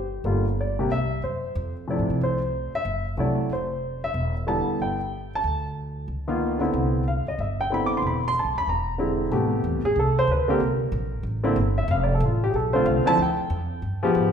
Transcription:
Already playing: G1 G4
0.24 G1 D3 G3 A#3 F4
0.61 D5
0.79 C3 G3 A#3 G4
0.89 C2 E5
1.22 F#2 C5
1.55 F2
1.88 C3 F3 A3 E4 D5
1.99 A2
2.10 C3
2.21 C2 C5
2.74 E5, muted upright bass stroke
2.85 F#1
3.17 C2 C3 F#3 A3 E4 D5
3.49 F1 C5
4.04 E5
4.14 E1
4.47 D3 G3 B3 E4 A5
4.67 muted upright bass stroke
4.80 G1 G5
5.35 A5
5.44 D2
6.08 C#2
6.28 D#3 A#3 B3 F4
6.59 D3 B3 C4 E4
6.73 C2
7.08 F5
7.27 C#2 D#5
7.39 G1 E5
7.61 G5
7.70 D3 B3 C4 E4 B5
7.86 D6
7.97 C6
8.02 E1
8.07 B5
8.28 C6
8.39 A5
8.45 B1
8.56 D#2 B5
8.67 E1 A#5
8.98 D3 G#3 C4 E4
9.32 A1 C3 A3 B3 G4
9.64 E2
9.74 C2
9.85 A1 G#4
9.96 C2 A4
10.19 C5
10.27 D2 B4
10.48 D3 A#3 C4 G4 A#4
10.60 C2
10.92 A#1
11.23 A1
11.43 D3 A#3 C4 E4
11.56 G1
11.78 E5
11.88 F1 F5
12.03 D5
12.15 A4
12.20 A1
12.25 F4
12.44 G4
12.51 B1 G#4
12.56 A4
12.73 D3 A3 C4 F4 C5
12.86 C2 F5
13.05 D3 F3 C4 E4 A5, muted upright bass stroke
13.18 D2
13.22 G5
13.50 F2
13.82 G2
14.03 F3 G#3 B3 G4
14.15 G#2

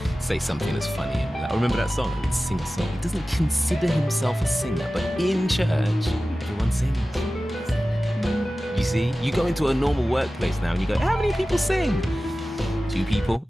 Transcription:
0.05 E1 E2 B2, kick, snare, ride
0.41 snare, ride
0.60 G#1 E2 C#3 G4, snare, ride
0.81 D5
0.94 E2 C#3 E5, snare, ride
1.15 D2 E2 B2, kick, snare, ride
1.35 G5
1.49 snare, ride
1.69 G#1 E2 C#3 B5, snare, ride
1.90 B5
2.04 E2 C#3, snare, ride
2.23 E1 E2 B2, kick, snare, ride
2.59 snare, ride
2.78 G#1 E2 C#3, snare, ride
3.13 E2 C#3, snare, ride
3.33 D2 E2 B2, kick, snare, ride
3.68 E5, snare, ride
3.87 A1 E2 C#3 D5, snare, ride
4.08 G4
4.20 E2 C#3, snare, ride
4.26 E5
4.42 B1 B2 F#3 D5, kick, snare, ride
4.62 G4
4.76 D5, snare, ride
4.96 D#2 B2 G#3 D5, snare, ride
5.16 G4
5.31 B2 G#3, snare, ride
5.35 D#4
5.50 A1 B2 F#3, kick, snare, ride
5.86 snare, ride
6.04 D#2 B2 G#3, snare, ride
6.39 B2 G#3, snare, ride
6.59 B1 B2 F#3, kick, snare, ride
6.95 snare, ride
7.13 D#2 B2 G#3, snare, ride
7.17 G4
7.35 A4
7.48 B2 G#3, snare, ride
7.54 B4
7.67 A1 B2 F#3, kick, snare, ride
7.72 D5
8.03 snare, ride
8.23 D#2 B2 G#3, snare, ride
8.27 B4
8.45 B4
8.57 B2 G#3, snare, ride
8.63 B4
8.77 E1 E2 B2, kick, snare, ride
9.13 snare, ride
9.32 G#1 E2 C#3, snare, ride
9.66 E2 C#3, snare, ride
9.85 D2 E2 B2, kick, snare, ride
10.21 snare, ride
10.40 G#1 E2 C#3, snare, ride
10.75 E2 C#3, snare, ride
10.95 E1 E2 B2 B5, kick, snare, ride
11.16 G5
11.30 E5, snare, ride
11.49 G#1 E2 C#3 D5, snare, ride
11.71 B4
11.84 E2 C#3, snare, ride
11.89 G4
12.03 D2 E2 B2 E4, kick, snare, ride
12.24 E4
12.39 snare, ride
12.58 G#1 E2 C#3, snare, ride
12.93 E2 C#3, snare, ride
13.13 E1 E2 B2 B4, kick, snare, ride
13.34 G4

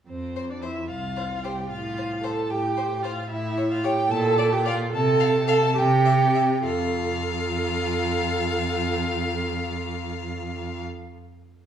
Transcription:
0.08 F2 C4 C5
0.36 C5
0.50 D4 D5
0.62 E4 C5 E5
0.90 C2 F4 F5
1.16 C5
1.44 G4 C5 G5
1.70 A2 F4 F5
1.98 C5
2.24 A4 C5 A5
2.50 A2 G4 G5
2.77 C5
3.03 F4 C5 F5
3.30 A2 E4 E5
3.57 C#5
3.71 F4 F5
3.83 G4 C#5 G5
4.10 A#2 A4 A5
4.38 D5
4.52 G4 G5
4.65 F4 D5 F5
4.93 C3 A4 A5
5.20 F5
5.48 A4 F5 A5
5.77 C3 G4 G5
6.05 E5
6.35 E5
6.64 F2 F4 A4 F5

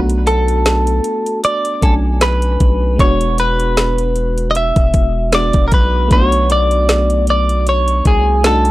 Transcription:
Already playing: B1 A3 B3 D4 F#4
0.10 closed hi-hat
0.27 A4, closed hi-hat
0.48 closed hi-hat
0.66 snare, closed hi-hat
0.87 closed hi-hat
1.04 closed hi-hat
1.26 closed hi-hat
1.44 D5, closed hi-hat
1.65 closed hi-hat
1.81 B1 A3 C#4 D4 A4 G#5, kick, closed hi-hat
2.21 B4, snare, closed hi-hat
2.42 closed hi-hat
2.60 B1, kick, closed hi-hat
2.96 E1 G#3 B3, kick, closed hi-hat
3.00 D4 F#4 C#5
3.21 closed hi-hat
3.38 B4, closed hi-hat
3.60 closed hi-hat
3.77 snare, closed hi-hat
3.98 closed hi-hat
4.16 closed hi-hat
4.38 closed hi-hat
4.51 D#5
4.55 E5, closed hi-hat
4.76 E1, kick, closed hi-hat
4.94 E1, kick, closed hi-hat
5.32 G#3 B3 D4 F#4 D5, snare, closed hi-hat
5.53 E1, kick, closed hi-hat
5.68 A#4, closed hi-hat
5.72 B1 B4, kick
6.08 B1 A3 B3, kick, closed hi-hat
6.12 D4 F4 C#5
6.21 F#4
6.32 closed hi-hat
6.50 D5, closed hi-hat
6.71 closed hi-hat
6.89 snare, closed hi-hat
7.10 closed hi-hat
7.27 D5, closed hi-hat
7.49 closed hi-hat
7.67 C#5, closed hi-hat
7.88 closed hi-hat
8.05 C2 G#4, kick, closed hi-hat
8.43 A3 D4 D#4 F#4 A4, snare, closed hi-hat
8.65 closed hi-hat

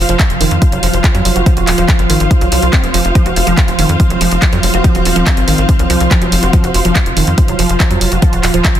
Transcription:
Already playing: F3 F4 C5 F5
0.09 F1 F3, closed hi-hat
0.19 kick, clap, closed hi-hat
0.30 F1, closed hi-hat
0.41 F1 D#3, open hi-hat
0.51 F2, closed hi-hat
0.62 F3, kick, closed hi-hat
0.72 F1 F#3, closed hi-hat
0.83 F1 F3, open hi-hat
0.93 F1 F3, closed hi-hat
1.04 F3, kick, clap, closed hi-hat
1.15 F2 F#3, closed hi-hat
1.25 F1 F#3, open hi-hat
1.36 F1 F#4, closed hi-hat
1.46 F3, kick, closed hi-hat
1.57 D#1 F#4, closed hi-hat
1.67 D#1 F4, clap, open hi-hat
1.78 D#1 F3, closed hi-hat
1.89 kick, clap, closed hi-hat
1.99 G#1, closed hi-hat
2.10 G#1 D#3, open hi-hat
2.20 G#1, closed hi-hat
2.31 F3, kick, closed hi-hat
2.41 C2 F#3, closed hi-hat
2.52 C2 F#3, open hi-hat
2.62 C2 F3, closed hi-hat
2.73 C4, kick, clap, closed hi-hat
2.84 F1 F3, closed hi-hat
2.94 F1 F3, open hi-hat
3.05 F1 F4, closed hi-hat
3.15 F3 C4, kick, closed hi-hat
3.26 F1 F#4, closed hi-hat
3.36 F1 F4, open hi-hat
3.47 F1 F3, closed hi-hat
3.58 kick, clap, closed hi-hat
3.68 F1, closed hi-hat
3.79 F1 D#3, open hi-hat
3.89 F2, closed hi-hat
4.00 F3, kick, closed hi-hat
4.10 F1 F#3, closed hi-hat
4.21 F1 F3, open hi-hat
4.31 F1 F3, closed hi-hat
4.42 F3, kick, clap, closed hi-hat
4.53 F2 F#3, closed hi-hat
4.63 F1 F#3, open hi-hat
4.74 F1 F#4, closed hi-hat
4.84 F3, kick, closed hi-hat
4.95 D#1 F#4, closed hi-hat
5.05 D#1 F4, open hi-hat
5.16 D#1 F3, closed hi-hat
5.27 kick, clap, closed hi-hat
5.37 G#1, closed hi-hat
5.48 G#1 D#3, open hi-hat
5.58 G#1, closed hi-hat
5.69 F3, kick, closed hi-hat
5.79 C2 F#3, closed hi-hat
5.90 C2 F3, open hi-hat
6.00 C2 F3, closed hi-hat
6.11 F3, kick, clap, closed hi-hat
6.22 F1 F#3, closed hi-hat
6.32 F1 F#3, open hi-hat
6.43 F1 F#4, closed hi-hat
6.53 F3 F4, kick, closed hi-hat
6.64 F1 F#4, closed hi-hat
6.74 F1 F4, open hi-hat
6.85 F1 F3, closed hi-hat
6.96 kick, clap, closed hi-hat
7.06 F1, closed hi-hat
7.17 F1 D#3, open hi-hat
7.27 F2, closed hi-hat
7.38 F3, kick, closed hi-hat
7.48 F1 F#3, closed hi-hat
7.59 F1 F3, open hi-hat
7.69 F1 F3, closed hi-hat
7.80 F3, kick, clap, closed hi-hat
7.91 F2 F#3, closed hi-hat
8.01 F1 F#3, open hi-hat
8.12 F1 F#4, closed hi-hat
8.22 F3, kick, closed hi-hat
8.33 D#1 F#4, closed hi-hat
8.43 D#1 F4, clap, open hi-hat
8.54 D#1 F3, closed hi-hat
8.65 kick, clap, closed hi-hat
8.75 G#1, closed hi-hat

